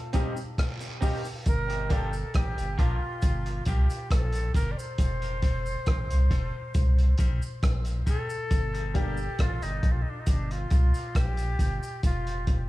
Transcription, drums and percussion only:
0.13 kick loud
0.13 closed hi-hat medium
0.13 cabasa medium
0.37 cabasa medium
0.58 kick loud
0.58 cross-stick loud
0.58 closed hi-hat medium
0.58 cabasa medium
0.58 long guiro medium
0.80 closed hi-hat soft
0.80 cabasa soft
1.02 kick medium
1.02 open hi-hat medium
1.02 cabasa medium
1.25 cabasa medium
1.46 kick loud
1.46 closed hi-hat medium
1.46 cabasa medium
1.70 closed hi-hat soft
1.90 kick medium
1.90 closed hi-hat medium
2.13 cabasa medium
2.34 kick loud
2.34 cross-stick loud
2.34 closed hi-hat medium
2.58 closed hi-hat soft
2.58 cabasa soft
2.79 kick medium
2.79 closed hi-hat medium
3.22 kick loud
3.22 closed hi-hat medium
3.22 cabasa medium
3.46 closed hi-hat soft
3.65 kick medium
3.65 closed hi-hat medium
3.65 cabasa medium
3.90 closed hi-hat soft
3.90 cabasa medium
4.11 kick medium
4.11 cross-stick loud
4.11 closed hi-hat medium
4.11 cabasa medium
4.32 closed hi-hat soft
4.32 cabasa medium
4.54 kick medium
4.54 closed hi-hat medium
4.54 cabasa medium
4.79 cabasa medium
4.98 kick loud
4.98 closed hi-hat medium
4.98 cabasa medium
5.22 closed hi-hat soft
5.42 kick medium
5.42 closed hi-hat medium
5.66 cabasa medium
5.86 kick loud
5.86 cross-stick loud
5.86 closed hi-hat medium
6.10 closed hi-hat medium
6.10 cabasa soft
6.31 kick loud
6.31 closed hi-hat medium
6.74 kick loud
6.74 closed hi-hat medium
6.74 cabasa medium
6.98 closed hi-hat soft
7.18 kick medium
7.18 closed hi-hat medium
7.18 cabasa medium
7.42 cabasa medium
7.63 kick loud
7.63 cross-stick loud
7.63 closed hi-hat medium
7.63 cabasa medium
7.85 closed hi-hat soft
7.85 cabasa medium
8.07 kick medium
8.07 closed hi-hat medium
8.07 cabasa medium
8.30 cabasa medium
8.51 kick loud
8.51 closed hi-hat medium
8.51 cabasa medium
8.74 closed hi-hat soft
8.95 kick loud
8.95 closed hi-hat medium
9.17 cabasa medium
9.39 kick loud
9.39 cross-stick loud
9.39 closed hi-hat medium
9.62 closed hi-hat medium
9.62 cabasa soft
9.83 kick medium
9.83 closed hi-hat medium
10.26 kick loud
10.26 closed hi-hat medium
10.26 cabasa medium
10.51 closed hi-hat soft
10.70 kick loud
10.70 closed hi-hat medium
10.70 cabasa medium
10.94 closed hi-hat soft
10.94 cabasa medium
11.15 kick loud
11.15 cross-stick loud
11.15 closed hi-hat medium
11.15 cabasa medium
11.37 closed hi-hat soft
11.37 cabasa medium
11.59 kick medium
11.59 closed hi-hat medium
11.59 cabasa medium
11.83 cabasa medium
12.03 kick loud
12.03 closed hi-hat medium
12.03 cabasa medium
12.27 closed hi-hat soft
12.47 kick loud
12.47 closed hi-hat medium

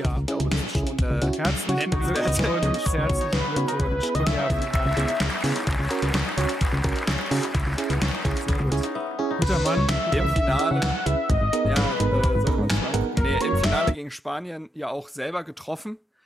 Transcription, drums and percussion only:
0.05 kick loud
0.05 closed hi-hat medium
0.28 closed hi-hat medium
0.40 closed hi-hat medium
0.52 snare loud
0.52 closed hi-hat medium
0.75 kick medium
0.75 closed hi-hat medium
0.87 closed hi-hat medium
0.99 kick medium
0.99 closed hi-hat medium
1.22 closed hi-hat medium
1.33 closed hi-hat soft
1.45 snare loud
1.45 closed hi-hat medium
1.69 closed hi-hat medium
1.81 closed hi-hat medium
1.92 kick loud
1.92 closed hi-hat medium
2.16 closed hi-hat medium
2.28 closed hi-hat medium
2.39 snare loud
2.39 closed hi-hat medium
2.63 closed hi-hat medium
2.74 closed hi-hat medium
2.86 kick medium
2.86 closed hi-hat medium
3.09 kick medium
3.09 closed hi-hat medium
3.21 closed hi-hat soft
3.33 snare loud
3.33 closed hi-hat medium
3.56 closed hi-hat medium
3.68 closed hi-hat medium
3.80 kick loud
3.80 closed hi-hat medium
4.03 closed hi-hat medium
4.15 closed hi-hat soft
4.27 snare loud
4.27 closed hi-hat medium
4.50 kick medium
4.50 closed hi-hat medium
4.62 closed hi-hat medium
4.74 kick medium
4.74 closed hi-hat medium
4.97 closed hi-hat medium
5.08 closed hi-hat soft
5.20 snare loud
5.20 closed hi-hat medium
5.44 open hi-hat medium
5.56 closed hi-hat medium
5.67 kick loud
5.67 closed hi-hat medium
5.91 closed hi-hat medium
6.02 closed hi-hat medium
6.14 snare loud
6.14 closed hi-hat medium
6.38 closed hi-hat medium
6.49 closed hi-hat medium
6.61 kick medium
6.61 closed hi-hat medium
6.84 kick medium
6.84 closed hi-hat medium
6.96 closed hi-hat soft
7.07 snare loud
7.07 closed hi-hat medium
7.31 open hi-hat medium
7.43 closed hi-hat medium
7.55 kick loud
7.55 closed hi-hat medium
7.78 closed hi-hat medium
7.90 closed hi-hat medium
8.02 snare loud
8.02 closed hi-hat medium
8.25 kick medium
8.25 closed hi-hat medium
8.37 closed hi-hat medium
8.48 kick medium
8.48 closed hi-hat medium
8.72 closed hi-hat medium
8.83 closed hi-hat soft
9.42 kick loud
9.42 closed hi-hat medium
9.42 crash loud
9.66 closed hi-hat medium
9.89 snare loud
9.89 clap medium
9.89 closed hi-hat medium
10.12 kick medium
10.12 closed hi-hat medium
10.36 kick medium
10.36 closed hi-hat medium
10.59 closed hi-hat medium
10.82 snare loud
10.82 clap loud
10.82 closed hi-hat medium
11.06 closed hi-hat medium
11.30 kick loud
11.30 closed hi-hat medium
11.53 closed hi-hat medium
11.76 snare loud
11.76 clap medium
11.76 closed hi-hat medium
12.00 closed hi-hat medium
12.24 kick medium
12.24 closed hi-hat medium
12.47 kick loud
12.47 closed hi-hat medium
12.70 snare loud
12.70 clap medium
12.70 closed hi-hat medium
12.94 closed hi-hat medium
13.17 kick loud
13.17 closed hi-hat medium
13.41 closed hi-hat medium
13.64 snare loud
13.64 clap medium
13.64 closed hi-hat medium
13.87 kick medium
13.87 closed hi-hat medium

